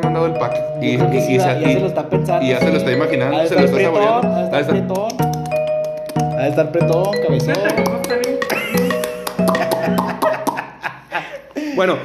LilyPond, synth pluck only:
\new Staff \with { instrumentName = "Synth pluck" } { \time 4/4 \key b \major \tempo 4 = 93 <dis b ais'>4 r8 <dis b ais'>16 r8. <dis b ais'>16 r8 <dis b ais'>16 r8 | <fis b gis'>4 r8 <fis b gis'>16 r8. <fis b gis'>16 r8 <fis b gis'>16 r8 | <dis b ais'>4 r8 <dis b ais'>16 r8. <dis b ais'>16 r8 <dis b ais'>16 r8 | <fis b gis'>4 r8 <fis b gis'>16 r8. <fis b gis'>16 r8 <fis b gis'>16 r8 | }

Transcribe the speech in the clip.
mandado el pack? Yo creo que sí, ya se lo está pensando. Y ya sí. se lo está imaginando, Ha de se lo estar está pretón, saboreando. Ha de estar pretón. De estar pretón, cabezón. Bueno,